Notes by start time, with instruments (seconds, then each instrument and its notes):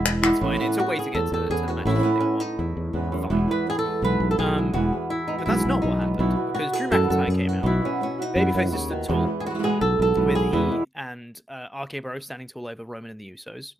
Already playing: fretless electric bass E1, nylon-string guitar G#3 B3 E4
0.06 clap
0.22 nylon-string guitar G#3 B3 E4, clap
0.41 fretless electric bass A1, nylon-string guitar A2 E3 B3 C#4 E4
0.51 nylon-string guitar E3 B3 C#4 E4
0.56 nylon-string guitar E3 B3 C#4 E4
0.60 nylon-string guitar E3 B3 C#4 E4
0.78 nylon-string guitar B3 C#4 E4 F#4
0.99 nylon-string guitar G#4
1.15 fretless electric bass E2, nylon-string guitar A4, muted nylon-string guitar stroke
1.32 fretless electric bass E2, nylon-string guitar A4
1.50 fretless electric bass E2, nylon-string guitar E3 B3 C#4 E4 G#4
1.68 nylon-string guitar B3 C#4 E4 F#4
1.85 fretless electric bass A1, nylon-string guitar A2 E3 B3 C#4 E4
1.90 nylon-string guitar E3 B3 C#4 E4
1.95 nylon-string guitar E3 B3 C#4 E4
1.99 nylon-string guitar E3 B3 C#4 E4
2.04 nylon-string guitar E3 B3 C#4 E4
2.20 nylon-string guitar B3 C#4 E4
2.40 nylon-string guitar D#4
2.59 fretless electric bass E2, nylon-string guitar E4, muted nylon-string guitar stroke
2.77 fretless electric bass E2
2.93 fretless electric bass E2, nylon-string guitar G#2 E3 B3 C#4 E4
3.12 nylon-string guitar F#2 B3 C#4 E4
3.30 fretless electric bass E1, nylon-string guitar E2 B2 E3 G#3 B3 E4
3.48 nylon-string guitar G#3 B3 E4 B4
3.66 nylon-string guitar G#4, muted nylon-string guitar stroke
3.79 nylon-string guitar A4
3.83 nylon-string guitar G#3 B3 E4
4.02 fretless electric bass B1, nylon-string guitar B2 E3 G#3 B3 E4 B4
4.20 fretless electric bass B1, nylon-string guitar G#3 B3 E4
4.31 nylon-string guitar A4
4.37 fretless electric bass B1, nylon-string guitar G#4, muted nylon-string guitar stroke
4.56 nylon-string guitar G#3 B3 E4
4.74 fretless electric bass E1, nylon-string guitar E2 B2 E3 G#3 B3 E4 F#4
4.92 nylon-string guitar G#3 B3 E4
5.10 nylon-string guitar E4, muted nylon-string guitar stroke
5.28 nylon-string guitar G#3 B3 D#4 E4
5.39 nylon-string guitar F#4
5.46 fretless electric bass B1, nylon-string guitar B2 E3 G#3 B3 E4
5.65 fretless electric bass B1, nylon-string guitar G#3 B3 E4
5.82 fretless electric bass B1, nylon-string guitar D#4, muted nylon-string guitar stroke
6.01 nylon-string guitar G#3 B3 E4
6.19 fretless electric bass B1, nylon-string guitar B2 E3 B3 E4 F#4
6.36 nylon-string guitar B3 E4 F#4
6.54 nylon-string guitar F#4, muted nylon-string guitar stroke
6.72 nylon-string guitar B3 E4 F#4 G#4
6.90 fretless electric bass F#2, nylon-string guitar B2 E3 B3 E4 F#4 A4
7.08 fretless electric bass F#2, nylon-string guitar B3 E4 F#4 A4
7.27 fretless electric bass F#2, nylon-string guitar G#4, muted nylon-string guitar stroke
7.46 nylon-string guitar B3 E4 F#4
7.63 fretless electric bass B1, nylon-string guitar B2 E3 B3 E4 F#4
7.82 nylon-string guitar B3 C#4 E4 F#4
8.01 nylon-string guitar C#4, muted nylon-string guitar stroke
8.18 nylon-string guitar B3 D#4 E4 F#4
8.36 fretless electric bass F#2, nylon-string guitar B2 E3 B3 E4 F#4
8.54 fretless electric bass F#2, nylon-string guitar B3 E4 F#4
8.72 fretless electric bass D#2, nylon-string guitar C#3, muted nylon-string guitar stroke
8.90 nylon-string guitar D#3 B3 E4 F#4
9.08 nylon-string guitar E2 B2 E3 G#3 B3 E4, fretless electric bass E2
9.26 nylon-string guitar G#3 B3 E4
9.40 nylon-string guitar G#4
9.45 nylon-string guitar G#3 B3 E4 F#4
9.50 nylon-string guitar E3 G#3 B3 E4
9.54 nylon-string guitar E3 G#3 B3 E4
9.58 nylon-string guitar E3 G#3 B3 E4
9.63 nylon-string guitar B2 E3 G#3 B3 E4 G#4
9.81 fretless electric bass B1, nylon-string guitar A4, muted nylon-string guitar stroke
9.98 fretless electric bass B1, nylon-string guitar G#3 B3 E4 A4
10.16 fretless electric bass B1, nylon-string guitar E3 G#3 B3 E4
10.35 nylon-string guitar G#4
10.51 nylon-string guitar E2 B2 E3 G#3 B3 E4, fretless electric bass E2
10.69 nylon-string guitar G#3 B3 E4